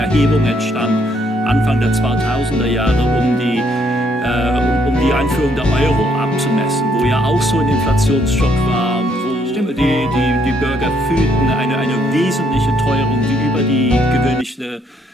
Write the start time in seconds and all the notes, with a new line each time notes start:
Already playing: B3 C#4 F#5
0.10 A1 A2 E3 F#3 A3 C#4 F#4 E5
0.44 F#3 A3 C#4 F#4
0.78 F#3 A3 C#4 F#4 E5
0.82 A2
1.14 A2 F#5
1.48 A1
1.82 F#3 A3 C#4 F#4
2.17 F#3 A3 C#4 F#4
2.51 F#3 A3 C#4 F#4
2.85 B1 B2 D#3 F#3 B3 C#4 F#4 F#5
3.20 F#3 B3 C#4 F#4
3.55 B2 F#3 B3 C#4 F#4 G#5
4.25 B1 B2 F#5
4.59 F#3 B3 C#4 F#4
4.94 D#3 F#3 B3 C#4 F#4 B5
5.29 C#3 F#3 B3 C#4 F#4 A5
5.63 A1 A2 E3 F#3 A3 C#4 F#4
5.97 F#3 A3 C#4 F#4
6.32 F#3 A3 C#4 F#4
7.02 A1
7.36 F#3 A3 C#4 F#4
7.70 F#1 F#3 A3 C#4 F#4
7.88 G#1
8.05 A1 F#3 A3 C#4 F#4
8.22 B1
8.39 B1 B2 D#3 F#3 B3 C#4 F#4 C#6
8.73 F#3 B3 C#4 F#4
9.08 F#3 B3 C#4 F#4
9.77 B1 D#3 B5
10.11 B2 F#3 B3 C#4 F#4 G#5
10.46 F#3 B3 C#4 F#4
10.81 C#3 F#3 B3 C#4 F#4 A5
11.15 A1 A2 E3 F#3 A3 C#4 F#4
11.49 F#3 A3 C#4 F#4
11.84 F#3 A3 C#4 F#4
12.53 A1
12.87 F#3 A3 C#4 F#4
13.21 F#3 A3 C#4 F#4
13.56 F#3 A3 C#4 F#4
13.90 B1 B2 D#3 F#3 B3 C#4 F#4 F#5
14.25 F#3 B3 C#4 F#4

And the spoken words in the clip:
Erhebung entstand Anfang der 2000er Jahre, um die äh, um, um, die Einführung der Euro abzumessen, wo ja auch so ein Inflationsschock war, wo die, die, die Bürger fühlten eine, eine wesentliche Teuerung, die über die gewöhnliche